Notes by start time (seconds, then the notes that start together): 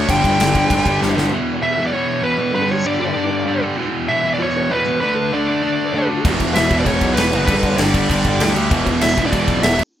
0.08 G1 G2 D3 G3 G5, kick, crash
0.23 G1 G2 D3 G3, kick, crash
0.38 G1 G2 D3 G3, snare, crash
0.53 G2 D3 G3, kick, crash
0.69 G1 G2 D3 G3, kick, crash
0.85 G1 G2 D3 G3, kick, crash
1.01 G1 G2 D3 G3, snare
1.16 G1 G2 D3 G3, snare
1.32 E2 B2 E3
1.61 E2 B2 E3 E5
1.77 E2 B2 E3
1.86 D5
1.92 E2 B2 E3 C#5
2.23 E2 B2 E3 B4
2.38 E2 B2 E3
2.54 G2 D3 G3 B4
2.71 C#5
2.84 G2 D3 G3 D5
3.00 G2 D3 G3
3.15 G2 D3 G3
3.46 G2 D3 G3
3.62 G2 D3 G3
3.77 E2 B2 E3
4.09 E2 B2 E3 E5
4.24 E2 B2 E3
4.34 D5
4.40 E2 B2 E3 C#5
4.70 E2 B2 E3 B4
4.85 E2 B2 E3
5.01 D3 A3 D4 B4
5.32 D3 A3 D4 D5
5.48 D3 A3 D4
5.62 D3 A3 D4
5.93 D3 A3 D4
6.09 D3 A3 D4
6.25 E1 E2 B2 E3, kick, crash
6.40 E1, kick, crash
6.55 E1 E2 B2 E3 E5, snare, crash
6.70 E1 E2 B2 E3, kick, crash
6.79 D5
6.84 E1 E2 B2 E3 C#5, kick, crash
7.01 B1, kick, crash
7.14 E1 E2 B2 E3 B4, crash
7.18 snare
7.32 F#1 E2 B2 E3, crash
7.46 G1 G2 D3 G3 B4, kick, crash
7.63 kick, crash
7.76 G1 G2 D3 G3 D5, snare, crash
7.94 G2 D3 G3, kick, crash
8.09 G1 G2 D3 G3, kick, crash
8.24 G1, kick, crash
8.39 D2 G2 D3 G3, snare, crash
8.55 D2 G2 D3 G3, crash
8.70 E1 E2 B2 E3, kick, crash
8.87 E1, kick, crash
9.01 E1 E2 B2 E3 E5, snare, crash
9.16 E1 E2 B2 E3, kick, crash
9.26 D5
9.31 E1 E2 B2 E3, kick, crash
9.48 B1, kick, crash
9.61 E1 E2 B2 E3 E5, snare, crash
9.78 E2 B2 E3, crash